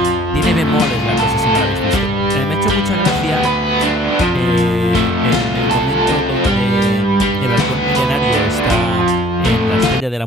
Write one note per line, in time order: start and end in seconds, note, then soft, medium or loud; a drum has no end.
0.00 0.68 F2 medium
0.00 1.56 F3 medium
0.05 closed hi-hat medium
0.42 1.93 A3 medium
0.42 kick medium
0.42 closed hi-hat medium
0.79 1.81 C2 medium
0.79 1.94 F4 medium
0.79 snare loud
0.79 closed hi-hat loud
1.17 1.94 A4 medium
1.17 closed hi-hat medium
1.55 1.94 C4 medium
1.55 closed hi-hat medium
1.93 2.95 G2 medium
1.93 2.69 G3 medium
1.93 kick loud
1.93 closed hi-hat loud
2.30 closed hi-hat medium
2.68 4.20 G3 medium
2.68 kick medium
2.68 closed hi-hat medium
3.05 4.07 D2 medium
3.05 4.20 B3 medium
3.05 snare loud
3.05 closed hi-hat loud
3.43 4.20 B4 medium
3.43 closed hi-hat medium
3.81 4.20 D4 medium
3.81 closed hi-hat medium
4.19 5.21 F2 medium
4.19 6.08 F3 medium
4.19 kick loud
4.19 closed hi-hat medium
4.57 closed hi-hat medium
4.95 6.45 A3 medium
4.95 kick medium
4.95 closed hi-hat medium
5.32 6.34 C2 medium
5.32 6.45 F4 medium
5.32 snare loud
5.32 closed hi-hat medium
5.70 6.45 A4 medium
5.70 closed hi-hat medium
6.07 6.46 C4 medium
6.07 closed hi-hat medium
6.44 7.46 G2 medium
6.44 7.21 G3 medium
6.44 kick loud
6.44 closed hi-hat medium
6.82 closed hi-hat medium
7.20 8.71 G3 medium
7.20 kick medium
7.20 closed hi-hat medium
7.57 8.59 D2 medium
7.57 8.72 B3 medium
7.57 snare loud
7.57 closed hi-hat medium
7.95 8.71 B4 medium
7.95 closed hi-hat medium
8.33 8.71 D4 medium
8.33 closed hi-hat medium
8.70 9.72 F2 loud
8.70 10.00 F3 medium
8.70 kick loud
8.70 closed hi-hat loud
9.08 closed hi-hat medium
9.45 10.00 A3 medium
9.45 kick medium
9.45 closed hi-hat medium
9.82 10.00 C2 medium
9.82 10.00 F4 medium
9.82 snare loud
9.82 closed hi-hat medium